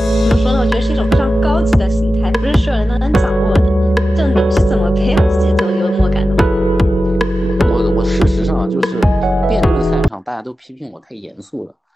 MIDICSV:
0, 0, Header, 1, 4, 480
1, 0, Start_track
1, 0, Tempo, 810811
1, 1864, Time_signature, 4, 2, 24, 8
1, 5967, End_track
2, 0, Start_track
2, 0, Title_t, "Tine electric piano"
2, 0, Program_c, 0, 4
2, 0, Note_on_c, 0, 57, 102
2, 0, Note_on_c, 0, 68, 88
2, 0, Note_on_c, 0, 71, 89
2, 0, Note_on_c, 0, 73, 107
2, 49, Control_c, 0, 64, 127
2, 525, Note_off_c, 0, 57, 0
2, 528, Note_off_c, 0, 68, 0
2, 530, Note_off_c, 0, 71, 0
2, 533, Note_off_c, 0, 73, 0
2, 656, Note_on_c, 0, 57, 76
2, 661, Note_on_c, 0, 68, 70
2, 666, Note_on_c, 0, 71, 71
2, 671, Note_on_c, 0, 73, 80
2, 1441, Note_off_c, 0, 57, 0
2, 1443, Note_off_c, 0, 68, 0
2, 1446, Note_off_c, 0, 71, 0
2, 1448, Note_off_c, 0, 73, 0
2, 1858, Note_on_c, 0, 55, 92
2, 1861, Note_on_c, 0, 66, 86
2, 1865, Note_on_c, 0, 69, 87
2, 1868, Note_on_c, 0, 71, 89
2, 1872, Control_c, 0, 64, 0
2, 1872, Note_on_c, 0, 73, 109
2, 1968, Control_c, 0, 64, 127
2, 2446, Note_off_c, 0, 55, 0
2, 2448, Note_off_c, 0, 66, 0
2, 2450, Note_off_c, 0, 69, 0
2, 2451, Note_off_c, 0, 71, 0
2, 2453, Note_off_c, 0, 73, 0
2, 2577, Note_on_c, 0, 55, 78
2, 2581, Note_on_c, 0, 66, 71
2, 2584, Note_on_c, 0, 69, 69
2, 2588, Note_on_c, 0, 71, 72
2, 2592, Note_on_c, 0, 73, 83
2, 2971, Note_off_c, 0, 55, 0
2, 2972, Note_off_c, 0, 66, 0
2, 2974, Note_off_c, 0, 69, 0
2, 2976, Note_off_c, 0, 71, 0
2, 2978, Note_off_c, 0, 73, 0
2, 3057, Note_on_c, 0, 55, 75
2, 3061, Note_on_c, 0, 66, 72
2, 3064, Note_on_c, 0, 69, 73
2, 3068, Note_on_c, 0, 71, 69
2, 3071, Note_on_c, 0, 73, 82
2, 3646, Note_off_c, 0, 55, 0
2, 3648, Note_off_c, 0, 66, 0
2, 3650, Note_off_c, 0, 69, 0
2, 3652, Note_off_c, 0, 71, 0
2, 3653, Note_off_c, 0, 73, 0
2, 3776, Note_on_c, 0, 54, 99
2, 3780, Note_on_c, 0, 64, 95
2, 3784, Note_on_c, 0, 68, 92
2, 3787, Note_on_c, 0, 69, 89
2, 3791, Control_c, 0, 64, 0
2, 3791, Note_on_c, 0, 71, 116
2, 3876, Control_c, 0, 64, 127
2, 4366, Note_off_c, 0, 54, 0
2, 4367, Note_off_c, 0, 64, 0
2, 4369, Note_off_c, 0, 68, 0
2, 4371, Note_off_c, 0, 69, 0
2, 4373, Note_off_c, 0, 71, 0
2, 4496, Note_on_c, 0, 54, 75
2, 4500, Note_on_c, 0, 64, 74
2, 4503, Note_on_c, 0, 68, 69
2, 4506, Note_on_c, 0, 69, 69
2, 4510, Note_on_c, 0, 71, 89
2, 5227, Note_off_c, 0, 71, 0
2, 5281, Note_off_c, 0, 54, 0
2, 5282, Note_off_c, 0, 64, 0
2, 5284, Note_off_c, 0, 68, 0
2, 5286, Note_off_c, 0, 69, 0
2, 5344, Note_on_c, 0, 80, 65
2, 5347, Note_on_c, 0, 75, 54
2, 5458, Note_off_c, 0, 80, 0
2, 5459, Note_off_c, 0, 75, 0
2, 5464, Note_on_c, 0, 78, 68
2, 5467, Note_on_c, 0, 73, 59
2, 5578, Note_off_c, 0, 78, 0
2, 5579, Note_off_c, 0, 73, 0
2, 5583, Note_on_c, 0, 76, 61
2, 5587, Note_on_c, 0, 71, 52
2, 5695, Note_on_c, 0, 52, 98
2, 5700, Note_on_c, 0, 63, 87
2, 5705, Note_on_c, 0, 66, 87
2, 5710, Note_on_c, 0, 68, 106
2, 5712, Control_c, 0, 64, 0
2, 5800, Control_c, 0, 64, 127
2, 5811, Note_off_c, 0, 76, 0
2, 5813, Note_off_c, 0, 71, 0
2, 5967, Note_off_c, 0, 52, 0
2, 5967, Note_off_c, 0, 63, 0
2, 5967, Note_off_c, 0, 66, 0
2, 5967, Note_off_c, 0, 68, 0
2, 5967, End_track
3, 0, Start_track
3, 0, Title_t, "808-style bass"
3, 0, Program_c, 1, 38
3, 0, Note_on_c, 1, 33, 108
3, 174, Note_off_c, 1, 33, 0
3, 185, Note_on_c, 1, 33, 93
3, 645, Note_off_c, 1, 33, 0
3, 664, Note_on_c, 1, 33, 93
3, 1009, Note_off_c, 1, 33, 0
3, 1024, Note_on_c, 1, 33, 94
3, 1485, Note_off_c, 1, 33, 0
3, 1505, Note_on_c, 1, 33, 98
3, 1850, Note_off_c, 1, 33, 0
3, 1864, Note_on_c, 1, 31, 107
3, 2094, Note_off_c, 1, 31, 0
3, 2105, Note_on_c, 1, 38, 97
3, 2681, Note_off_c, 1, 38, 0
3, 2704, Note_on_c, 1, 31, 98
3, 3049, Note_off_c, 1, 31, 0
3, 3064, Note_on_c, 1, 38, 97
3, 3294, Note_off_c, 1, 38, 0
3, 3545, Note_on_c, 1, 31, 101
3, 3775, Note_off_c, 1, 31, 0
3, 3783, Note_on_c, 1, 30, 107
3, 4014, Note_off_c, 1, 30, 0
3, 4023, Note_on_c, 1, 30, 91
3, 4484, Note_off_c, 1, 30, 0
3, 4503, Note_on_c, 1, 30, 96
3, 4849, Note_off_c, 1, 30, 0
3, 4863, Note_on_c, 1, 30, 98
3, 5094, Note_off_c, 1, 30, 0
3, 5343, Note_on_c, 1, 30, 98
3, 5689, Note_off_c, 1, 30, 0
3, 5704, Note_on_c, 1, 28, 107
3, 5934, Note_off_c, 1, 28, 0
3, 5944, Note_on_c, 1, 28, 91
3, 5967, Note_off_c, 1, 28, 0
3, 5967, End_track
4, 0, Start_track
4, 0, Title_t, "Drums"
4, 184, Note_on_c, 9, 36, 79
4, 243, Note_off_c, 9, 36, 0
4, 428, Note_on_c, 9, 37, 102
4, 487, Note_off_c, 9, 37, 0
4, 664, Note_on_c, 9, 36, 95
4, 723, Note_off_c, 9, 36, 0
4, 1024, Note_on_c, 9, 36, 84
4, 1083, Note_off_c, 9, 36, 0
4, 1388, Note_on_c, 9, 37, 101
4, 1448, Note_off_c, 9, 37, 0
4, 1504, Note_on_c, 9, 36, 94
4, 1564, Note_off_c, 9, 36, 0
4, 1864, Note_on_c, 9, 36, 111
4, 1924, Note_off_c, 9, 36, 0
4, 2104, Note_on_c, 9, 36, 77
4, 2164, Note_off_c, 9, 36, 0
4, 2350, Note_on_c, 9, 37, 99
4, 2409, Note_off_c, 9, 37, 0
4, 2704, Note_on_c, 9, 36, 84
4, 2763, Note_off_c, 9, 36, 0
4, 3063, Note_on_c, 9, 36, 85
4, 3123, Note_off_c, 9, 36, 0
4, 3308, Note_on_c, 9, 37, 108
4, 3368, Note_off_c, 9, 37, 0
4, 3783, Note_on_c, 9, 36, 108
4, 3843, Note_off_c, 9, 36, 0
4, 4023, Note_on_c, 9, 36, 77
4, 4083, Note_off_c, 9, 36, 0
4, 4268, Note_on_c, 9, 37, 97
4, 4327, Note_off_c, 9, 37, 0
4, 4503, Note_on_c, 9, 36, 97
4, 4562, Note_off_c, 9, 36, 0
4, 4863, Note_on_c, 9, 36, 76
4, 4922, Note_off_c, 9, 36, 0
4, 5228, Note_on_c, 9, 37, 102
4, 5287, Note_off_c, 9, 37, 0
4, 5343, Note_on_c, 9, 36, 94
4, 5402, Note_off_c, 9, 36, 0
4, 5703, Note_on_c, 9, 36, 110
4, 5762, Note_off_c, 9, 36, 0
4, 5943, Note_on_c, 9, 36, 75
4, 5967, Note_off_c, 9, 36, 0
4, 5967, End_track
0, 0, End_of_file